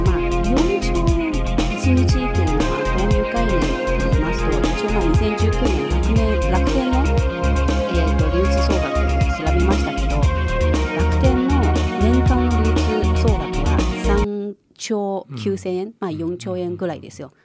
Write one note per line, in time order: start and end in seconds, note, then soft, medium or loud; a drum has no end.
0.00 6.12 G#3 medium
0.00 6.12 C4 medium
0.00 10.19 F4 medium
0.00 2.05 C5 medium
0.06 0.17 F1 medium
0.06 0.12 F3 medium
0.06 0.78 F4 loud
0.06 kick loud
0.06 closed hi-hat medium
0.18 0.30 F1 medium
0.18 0.25 G#3 medium
0.31 0.42 F1 medium
0.31 0.38 F3 medium
0.31 closed hi-hat medium
0.44 0.55 F1 medium
0.44 0.50 F3 medium
0.44 closed hi-hat medium
0.56 0.68 F1 loud
0.56 0.63 F3 medium
0.56 snare loud
0.56 closed hi-hat loud
0.69 0.76 F4 loud
0.82 0.93 F1 medium
0.82 0.88 G#3 loud
0.82 closed hi-hat medium
0.95 1.06 F1 medium
0.95 0.99 F3 loud
0.95 closed hi-hat medium
1.07 1.19 F1 loud
1.07 1.14 F3 medium
1.07 kick loud
1.07 closed hi-hat loud
1.20 1.26 G#3 medium
1.33 1.44 F1 medium
1.33 1.39 F3 medium
1.33 closed hi-hat medium
1.46 1.57 F1 medium
1.46 1.52 F3 medium
1.46 closed hi-hat medium
1.58 1.69 F1 loud
1.58 1.65 F3 medium
1.58 snare loud
1.58 closed hi-hat loud
1.71 1.77 F4 loud
1.83 1.95 F2 loud
1.83 1.90 G#3 loud
1.83 closed hi-hat medium
1.96 2.08 F2 medium
1.96 2.00 F3 medium
1.96 closed hi-hat medium
2.09 2.20 F1 loud
2.09 2.15 F3 medium
2.09 2.56 G#4 loud
2.09 6.12 A#4 medium
2.09 kick loud
2.09 closed hi-hat loud
2.22 2.33 F1 medium
2.22 2.28 G#3 medium
2.35 2.46 F2 medium
2.35 2.41 F3 medium
2.35 closed hi-hat medium
2.47 2.58 F1 medium
2.47 2.54 F3 medium
2.47 closed hi-hat medium
2.60 2.71 D#1 loud
2.60 2.66 F3 medium
2.60 3.10 C5 loud
2.60 snare loud
2.60 closed hi-hat medium
2.73 2.79 F4 loud
2.85 2.97 F1 medium
2.85 2.92 G#3 loud
2.85 closed hi-hat medium
2.98 3.09 F1 medium
2.98 3.02 F3 loud
2.98 closed hi-hat medium
3.11 3.22 F1 loud
3.11 3.17 F3 medium
3.11 4.16 C5 loud
3.11 kick loud
3.11 closed hi-hat loud
3.24 3.30 G#3 medium
3.36 3.47 F1 medium
3.36 3.43 F3 medium
3.36 closed hi-hat medium
3.49 3.60 F1 medium
3.49 3.55 F3 medium
3.49 closed hi-hat medium
3.61 3.73 F1 loud
3.61 3.68 F3 medium
3.61 snare loud
3.61 closed hi-hat loud
3.74 3.81 F4 loud
3.87 3.98 F1 medium
3.87 3.93 G#3 loud
3.87 closed hi-hat medium
4.00 4.11 F1 medium
4.00 4.04 F3 medium
4.00 closed hi-hat medium
4.12 4.24 F1 medium
4.12 4.19 F3 medium
4.12 4.36 A#4 loud
4.12 kick loud
4.12 closed hi-hat medium
4.25 4.36 F1 medium
4.25 4.32 G#3 medium
4.38 4.49 F1 medium
4.38 4.44 F3 medium
4.38 5.13 G#4 loud
4.38 closed hi-hat medium
4.51 4.62 F1 medium
4.51 4.57 F3 medium
4.51 closed hi-hat medium
4.63 4.74 F1 loud
4.63 4.70 F3 medium
4.63 snare loud
4.63 closed hi-hat loud
4.76 4.82 F4 loud
4.88 5.00 F1 medium
4.88 4.95 G#3 loud
4.88 closed hi-hat medium
5.01 5.13 F1 medium
5.01 5.05 F3 loud
5.01 closed hi-hat medium
5.14 5.25 F2 medium
5.14 5.21 F3 medium
5.14 5.86 G#4 medium
5.14 kick loud
5.14 closed hi-hat medium
5.27 5.33 G#3 medium
5.40 5.51 F2 medium
5.40 5.46 F3 medium
5.40 closed hi-hat medium
5.52 5.63 F1 medium
5.52 5.62 C4 loud
5.52 closed hi-hat medium
5.65 5.76 C2 loud
5.65 5.71 F3 loud
5.65 snare loud
5.65 closed hi-hat loud
5.78 5.87 C4 loud
5.90 6.02 C2 loud
5.90 5.97 F3 medium
5.90 closed hi-hat medium
6.03 6.14 C2 medium
6.03 6.10 F3 medium
6.03 closed hi-hat medium
6.16 6.27 C#2 medium
6.16 6.22 C#3 medium
6.16 10.19 G#3 medium
6.16 10.19 C#4 medium
6.16 6.68 C5 loud
6.16 10.19 F5 medium
6.16 kick loud
6.16 closed hi-hat medium
6.29 6.40 C#2 medium
6.29 6.35 F3 medium
6.41 6.52 G#1 medium
6.41 6.48 C#3 medium
6.41 closed hi-hat medium
6.54 6.65 C#2 medium
6.54 6.60 C#3 medium
6.54 closed hi-hat medium
6.67 6.78 G#1 loud
6.67 6.73 C#3 medium
6.67 7.19 A#4 medium
6.67 snare loud
6.67 closed hi-hat medium
6.79 6.86 C#4 loud
6.92 7.03 C#2 medium
6.92 6.99 F3 loud
6.92 closed hi-hat medium
7.05 7.16 C#2 medium
7.05 7.09 C#3 loud
7.05 closed hi-hat medium
7.18 7.29 C#2 loud
7.18 7.24 C#3 medium
7.18 8.22 C5 loud
7.18 kick loud
7.18 closed hi-hat loud
7.30 7.37 F3 medium
7.43 7.54 C#2 loud
7.43 7.49 C#3 medium
7.43 closed hi-hat medium
7.56 7.67 C#2 medium
7.56 7.62 C#3 medium
7.56 closed hi-hat medium
7.68 7.80 C#2 loud
7.68 7.75 C#3 medium
7.68 snare loud
7.68 closed hi-hat medium
7.81 7.88 C#4 loud
7.94 8.05 C#2 medium
7.94 8.00 F3 loud
7.94 closed hi-hat medium
8.07 8.18 C#2 medium
8.07 8.10 C#3 medium
8.07 closed hi-hat medium
8.19 8.30 C#2 medium
8.19 8.26 C#3 medium
8.19 8.67 C#5 loud
8.19 kick loud
8.19 closed hi-hat medium
8.32 8.43 C#2 medium
8.32 8.38 F3 medium
8.45 8.56 C#2 medium
8.45 8.51 C#3 medium
8.45 closed hi-hat medium
8.57 8.69 C#2 medium
8.57 8.64 C#3 medium
8.57 closed hi-hat medium
8.70 8.81 C#2 loud
8.70 8.76 C#3 medium
8.70 8.96 D#5 loud
8.70 snare loud
8.70 closed hi-hat medium
8.83 8.89 C#4 loud
8.95 9.07 C#2 medium
8.95 9.02 F3 loud
8.95 9.93 F5 loud
8.95 closed hi-hat medium
9.08 9.19 C#2 medium
9.08 9.12 C#3 loud
9.08 closed hi-hat medium
9.21 9.32 C#2 loud
9.21 9.27 C#3 medium
9.21 kick loud
9.21 closed hi-hat medium
9.34 9.40 F3 medium
9.46 9.58 C#2 medium
9.46 9.53 C#3 medium
9.46 closed hi-hat medium
9.59 9.70 C#2 medium
9.59 9.66 C#3 medium
9.59 closed hi-hat medium
9.71 9.83 C#2 loud
9.71 9.78 C#3 medium
9.71 snare loud
9.71 closed hi-hat medium
9.85 9.91 C#4 loud
9.97 10.08 G#1 loud
9.97 10.04 F3 medium
9.97 closed hi-hat medium
10.10 10.21 G#1 medium
10.10 10.14 C#3 medium
10.10 closed hi-hat medium
10.23 10.34 D#2 loud
10.23 10.29 D#3 medium
10.23 14.24 F#3 medium
10.23 14.24 A#3 medium
10.23 14.24 D#4 medium
10.23 14.24 A#4 medium
10.23 10.70 C5 loud
10.23 kick loud
10.23 closed hi-hat loud
10.35 10.47 D#2 medium
10.35 10.42 F#3 medium
10.48 10.59 D#1 medium
10.48 10.54 D#3 medium
10.48 closed hi-hat medium
10.60 10.72 D#2 medium
10.60 10.67 D#3 medium
10.60 closed hi-hat medium
10.73 10.85 C#2 loud
10.73 10.80 D#3 medium
10.73 11.26 A#4 loud
10.73 snare loud
10.73 closed hi-hat medium
10.86 10.93 D#4 loud
10.99 11.10 D#2 medium
10.99 11.05 F#3 loud
10.99 closed hi-hat medium
11.12 11.23 D#2 medium
11.12 11.15 D#3 loud
11.12 closed hi-hat medium
11.24 11.36 D#2 loud
11.24 11.31 D#3 medium
11.24 13.75 F#4 medium
11.24 kick loud
11.24 closed hi-hat medium
11.37 11.43 F#3 medium
11.49 11.61 D#2 loud
11.49 11.56 D#3 medium
11.49 closed hi-hat medium
11.62 11.74 D#2 medium
11.62 11.69 D#3 medium
11.62 closed hi-hat medium
11.75 11.86 D#2 loud
11.75 11.81 D#3 medium
11.75 snare loud
11.75 closed hi-hat medium
11.88 11.94 D#4 loud
12.00 12.12 D#2 loud
12.00 12.07 F#3 loud
12.00 closed hi-hat medium
12.13 12.24 D#2 medium
12.13 12.17 D#3 loud
12.13 closed hi-hat medium
12.26 12.37 D#2 loud
12.26 12.32 D#3 medium
12.26 kick loud
12.26 closed hi-hat medium
12.39 12.50 D#2 medium
12.39 12.45 F#3 medium
12.50 12.63 D#2 medium
12.50 12.58 D#3 medium
12.50 closed hi-hat medium
12.64 12.75 D#2 medium
12.64 12.71 D#3 medium
12.64 closed hi-hat medium
12.76 12.88 D#2 loud
12.76 12.83 D#3 medium
12.76 snare loud
12.76 closed hi-hat loud
12.89 12.96 D#4 loud
13.02 13.13 D#2 loud
13.02 13.09 F#3 loud
13.02 closed hi-hat medium
13.15 13.26 D#2 medium
13.15 13.19 D#3 loud
13.15 closed hi-hat medium
13.28 13.39 D#1 loud
13.28 13.34 D#3 medium
13.28 kick loud
13.28 closed hi-hat medium
13.40 13.47 F#3 medium
13.53 13.64 D#1 medium
13.53 13.60 D#3 loud
13.53 closed hi-hat medium
13.66 13.77 D#2 medium
13.66 13.72 D#3 medium
13.66 closed hi-hat medium
13.78 13.90 A#1 medium
13.78 13.88 D#3 medium
13.78 snare loud
13.78 closed hi-hat medium
13.91 14.01 A#3 loud
14.04 14.15 A#1 loud
14.04 14.10 D#3 medium
14.04 14.24 A#4 loud
14.04 closed hi-hat medium
14.17 14.24 A#1 medium
14.17 14.23 D#3 medium
14.17 closed hi-hat medium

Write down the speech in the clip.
まあ4兆円1日っていうのはどういう概念って言いますと一応まあ2019年楽年楽天の、うん。えー、と流通総額調べましたけど、楽天の年間の流通総額は3兆9000円、まあ4兆円ぐらいですよ。